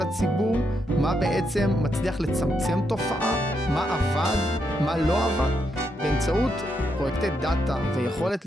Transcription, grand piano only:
0, 0, Header, 1, 2, 480
1, 0, Start_track
1, 0, Key_signature, 1, "major"
1, 0, Tempo, 347625
1, 257, Time_signature, 4, 2, 24, 8
1, 11458, End_track
2, 0, Start_track
2, 0, Title_t, "Grand piano"
2, 0, Program_c, 0, 0
2, 0, Note_on_c, 0, 81, 96
2, 243, Note_off_c, 0, 81, 0
2, 264, Note_on_c, 0, 54, 50
2, 274, Note_on_c, 0, 57, 48
2, 282, Note_on_c, 0, 59, 58
2, 306, Note_on_c, 0, 78, 76
2, 1005, Note_off_c, 0, 54, 0
2, 1009, Note_off_c, 0, 57, 0
2, 1011, Note_off_c, 0, 78, 0
2, 1014, Note_off_c, 0, 59, 0
2, 1225, Note_on_c, 0, 50, 57
2, 1235, Note_on_c, 0, 53, 54
2, 1241, Note_on_c, 0, 59, 60
2, 1533, Note_on_c, 0, 77, 83
2, 1698, Note_off_c, 0, 77, 0
2, 1730, Note_on_c, 0, 80, 97
2, 1965, Note_off_c, 0, 50, 0
2, 1970, Note_off_c, 0, 53, 0
2, 1973, Note_off_c, 0, 59, 0
2, 2008, Note_off_c, 0, 80, 0
2, 2168, Note_on_c, 0, 48, 54
2, 2168, Note_on_c, 0, 55, 52
2, 2181, Note_on_c, 0, 59, 55
2, 2527, Note_off_c, 0, 48, 0
2, 2527, Note_off_c, 0, 55, 0
2, 2534, Note_off_c, 0, 59, 0
2, 3118, Note_on_c, 0, 52, 58
2, 3130, Note_on_c, 0, 54, 50
2, 3141, Note_on_c, 0, 60, 65
2, 3452, Note_on_c, 0, 78, 83
2, 3617, Note_off_c, 0, 78, 0
2, 3657, Note_on_c, 0, 81, 89
2, 3827, Note_off_c, 0, 81, 0
2, 4038, Note_off_c, 0, 52, 0
2, 4045, Note_off_c, 0, 54, 0
2, 4051, Note_off_c, 0, 60, 0
2, 11458, End_track
0, 0, End_of_file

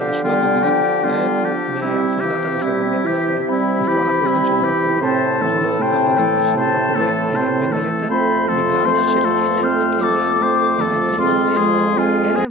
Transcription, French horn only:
0, 0, Header, 1, 2, 480
1, 0, Start_track
1, 0, Key_signature, 0, "major"
1, 0, Tempo, 798935
1, 1096, Time_signature, 4, 2, 24, 8
1, 1575, Tempo, 862069
1, 2055, Tempo, 767263
1, 5895, Tempo, 784314
1, 7625, End_track
2, 0, Start_track
2, 0, Title_t, "French horn"
2, 0, Program_c, 0, 60
2, 0, Note_on_c, 0, 53, 29
2, 138, Note_off_c, 0, 53, 0
2, 141, Note_on_c, 0, 55, 37
2, 383, Note_on_c, 0, 53, 31
2, 392, Note_off_c, 0, 55, 0
2, 628, Note_on_c, 0, 55, 33
2, 637, Note_off_c, 0, 53, 0
2, 860, Note_on_c, 0, 53, 34
2, 869, Note_off_c, 0, 55, 0
2, 1090, Note_off_c, 0, 53, 0
2, 1093, Note_on_c, 0, 55, 36
2, 1331, Note_on_c, 0, 52, 36
2, 1340, Note_off_c, 0, 55, 0
2, 1574, Note_on_c, 0, 55, 37
2, 1583, Note_off_c, 0, 52, 0
2, 1811, Note_on_c, 0, 52, 34
2, 1819, Note_off_c, 0, 55, 0
2, 1983, Note_off_c, 0, 52, 0
2, 2055, Note_on_c, 0, 55, 42
2, 2299, Note_on_c, 0, 52, 35
2, 2308, Note_off_c, 0, 55, 0
2, 2538, Note_on_c, 0, 55, 36
2, 2548, Note_off_c, 0, 52, 0
2, 2774, Note_on_c, 0, 52, 40
2, 2783, Note_off_c, 0, 55, 0
2, 3011, Note_off_c, 0, 52, 0
2, 3015, Note_on_c, 0, 48, 44
2, 3261, Note_on_c, 0, 52, 40
2, 3270, Note_off_c, 0, 48, 0
2, 3502, Note_on_c, 0, 48, 44
2, 3511, Note_off_c, 0, 52, 0
2, 3742, Note_on_c, 0, 52, 38
2, 3751, Note_off_c, 0, 48, 0
2, 3980, Note_off_c, 0, 52, 0
2, 3984, Note_on_c, 0, 48, 42
2, 4236, Note_on_c, 0, 52, 36
2, 4246, Note_off_c, 0, 48, 0
2, 4474, Note_on_c, 0, 48, 38
2, 4484, Note_off_c, 0, 52, 0
2, 4706, Note_on_c, 0, 52, 43
2, 4715, Note_off_c, 0, 48, 0
2, 4937, Note_off_c, 0, 52, 0
2, 4941, Note_on_c, 0, 57, 46
2, 5182, Note_on_c, 0, 53, 41
2, 5191, Note_off_c, 0, 57, 0
2, 5424, Note_on_c, 0, 57, 44
2, 5434, Note_off_c, 0, 53, 0
2, 5653, Note_on_c, 0, 53, 38
2, 5662, Note_off_c, 0, 57, 0
2, 5893, Note_off_c, 0, 53, 0
2, 5897, Note_on_c, 0, 57, 39
2, 6133, Note_on_c, 0, 53, 33
2, 6142, Note_off_c, 0, 57, 0
2, 6375, Note_on_c, 0, 57, 36
2, 6384, Note_off_c, 0, 53, 0
2, 6613, Note_on_c, 0, 53, 42
2, 6622, Note_off_c, 0, 57, 0
2, 6846, Note_off_c, 0, 53, 0
2, 6850, Note_on_c, 0, 56, 42
2, 7096, Note_on_c, 0, 53, 43
2, 7106, Note_off_c, 0, 56, 0
2, 7337, Note_on_c, 0, 56, 41
2, 7346, Note_off_c, 0, 53, 0
2, 7582, Note_on_c, 0, 53, 37
2, 7591, Note_off_c, 0, 56, 0
2, 7625, Note_off_c, 0, 53, 0
2, 7625, End_track
0, 0, End_of_file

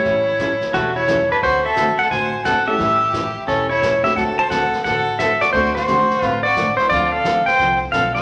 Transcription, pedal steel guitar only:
0, 0, Header, 1, 2, 480
1, 0, Start_track
1, 0, Tempo, 342661
1, 67, Time_signature, 4, 2, 24, 8
1, 11508, End_track
2, 0, Start_track
2, 0, Title_t, "Pedal steel guitar"
2, 0, Program_c, 0, 26
2, 0, Note_on_c, 0, 73, 94
2, 1039, Note_on_c, 0, 66, 92
2, 1058, Note_off_c, 0, 73, 0
2, 1347, Note_on_c, 0, 73, 100
2, 1354, Note_off_c, 0, 66, 0
2, 1838, Note_off_c, 0, 73, 0
2, 1848, Note_on_c, 0, 71, 83
2, 2003, Note_off_c, 0, 71, 0
2, 2008, Note_on_c, 0, 72, 98
2, 2319, Note_off_c, 0, 72, 0
2, 2323, Note_on_c, 0, 76, 97
2, 2786, Note_on_c, 0, 78, 90
2, 2807, Note_off_c, 0, 76, 0
2, 2942, Note_off_c, 0, 78, 0
2, 2958, Note_on_c, 0, 80, 102
2, 3430, Note_off_c, 0, 80, 0
2, 3436, Note_on_c, 0, 78, 98
2, 3747, Note_on_c, 0, 76, 107
2, 3754, Note_off_c, 0, 78, 0
2, 4877, Note_on_c, 0, 69, 91
2, 4909, Note_off_c, 0, 76, 0
2, 5175, Note_on_c, 0, 73, 92
2, 5195, Note_off_c, 0, 69, 0
2, 5625, Note_off_c, 0, 73, 0
2, 5659, Note_on_c, 0, 76, 93
2, 5825, Note_off_c, 0, 76, 0
2, 5831, Note_on_c, 0, 78, 107
2, 5915, Note_off_c, 0, 78, 0
2, 6149, Note_on_c, 0, 81, 101
2, 6301, Note_off_c, 0, 81, 0
2, 6307, Note_on_c, 0, 78, 100
2, 6769, Note_off_c, 0, 78, 0
2, 6785, Note_on_c, 0, 78, 98
2, 7235, Note_off_c, 0, 78, 0
2, 7269, Note_on_c, 0, 76, 96
2, 7582, Note_on_c, 0, 74, 95
2, 7590, Note_off_c, 0, 76, 0
2, 7736, Note_off_c, 0, 74, 0
2, 7741, Note_on_c, 0, 72, 93
2, 8035, Note_off_c, 0, 72, 0
2, 8052, Note_on_c, 0, 72, 98
2, 8752, Note_off_c, 0, 72, 0
2, 8752, Note_on_c, 0, 71, 98
2, 9003, Note_off_c, 0, 71, 0
2, 9009, Note_on_c, 0, 74, 104
2, 9476, Note_off_c, 0, 74, 0
2, 9482, Note_on_c, 0, 72, 92
2, 9647, Note_off_c, 0, 72, 0
2, 9659, Note_on_c, 0, 74, 109
2, 9975, Note_on_c, 0, 77, 93
2, 9984, Note_off_c, 0, 74, 0
2, 10452, Note_on_c, 0, 79, 95
2, 10471, Note_off_c, 0, 77, 0
2, 10901, Note_off_c, 0, 79, 0
2, 11094, Note_on_c, 0, 77, 99
2, 11389, Note_off_c, 0, 77, 0
2, 11411, Note_on_c, 0, 76, 97
2, 11508, Note_off_c, 0, 76, 0
2, 11508, End_track
0, 0, End_of_file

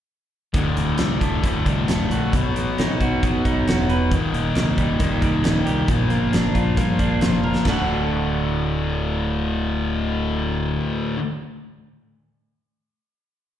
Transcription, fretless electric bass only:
0, 0, Header, 1, 2, 480
1, 0, Start_track
1, 0, Tempo, 444774
1, 591, Time_signature, 4, 2, 24, 8
1, 14672, End_track
2, 0, Start_track
2, 0, Title_t, "Fretless electric bass"
2, 0, Program_c, 0, 35
2, 584, Note_on_c, 0, 26, 79
2, 768, Note_off_c, 0, 26, 0
2, 819, Note_on_c, 0, 26, 73
2, 1005, Note_off_c, 0, 26, 0
2, 1068, Note_on_c, 0, 36, 74
2, 1252, Note_off_c, 0, 36, 0
2, 1306, Note_on_c, 0, 26, 66
2, 1491, Note_off_c, 0, 26, 0
2, 1552, Note_on_c, 0, 26, 73
2, 1735, Note_off_c, 0, 26, 0
2, 1789, Note_on_c, 0, 36, 74
2, 1974, Note_off_c, 0, 36, 0
2, 2035, Note_on_c, 0, 26, 71
2, 2218, Note_off_c, 0, 26, 0
2, 2274, Note_on_c, 0, 34, 79
2, 2457, Note_off_c, 0, 34, 0
2, 2516, Note_on_c, 0, 35, 74
2, 2698, Note_off_c, 0, 35, 0
2, 2775, Note_on_c, 0, 33, 74
2, 2950, Note_off_c, 0, 33, 0
2, 3010, Note_on_c, 0, 33, 78
2, 3188, Note_off_c, 0, 33, 0
2, 3245, Note_on_c, 0, 35, 72
2, 3425, Note_off_c, 0, 35, 0
2, 3486, Note_on_c, 0, 33, 79
2, 3665, Note_off_c, 0, 33, 0
2, 3726, Note_on_c, 0, 35, 75
2, 3906, Note_off_c, 0, 35, 0
2, 3964, Note_on_c, 0, 28, 71
2, 4437, Note_off_c, 0, 28, 0
2, 4437, Note_on_c, 0, 27, 84
2, 4619, Note_off_c, 0, 27, 0
2, 4682, Note_on_c, 0, 27, 74
2, 4862, Note_off_c, 0, 27, 0
2, 4919, Note_on_c, 0, 36, 82
2, 5100, Note_off_c, 0, 36, 0
2, 5157, Note_on_c, 0, 27, 77
2, 5338, Note_off_c, 0, 27, 0
2, 5399, Note_on_c, 0, 27, 74
2, 5579, Note_off_c, 0, 27, 0
2, 5636, Note_on_c, 0, 36, 75
2, 5817, Note_off_c, 0, 36, 0
2, 5888, Note_on_c, 0, 27, 73
2, 6064, Note_off_c, 0, 27, 0
2, 6129, Note_on_c, 0, 36, 73
2, 6304, Note_off_c, 0, 36, 0
2, 6348, Note_on_c, 0, 34, 79
2, 6530, Note_off_c, 0, 34, 0
2, 6602, Note_on_c, 0, 31, 72
2, 6779, Note_off_c, 0, 31, 0
2, 6837, Note_on_c, 0, 31, 82
2, 7015, Note_off_c, 0, 31, 0
2, 7066, Note_on_c, 0, 34, 68
2, 7248, Note_off_c, 0, 34, 0
2, 7315, Note_on_c, 0, 43, 71
2, 7493, Note_off_c, 0, 43, 0
2, 7547, Note_on_c, 0, 34, 71
2, 7728, Note_off_c, 0, 34, 0
2, 7800, Note_on_c, 0, 29, 68
2, 8155, Note_off_c, 0, 29, 0
2, 8262, Note_on_c, 0, 26, 75
2, 11630, Note_off_c, 0, 26, 0
2, 14672, End_track
0, 0, End_of_file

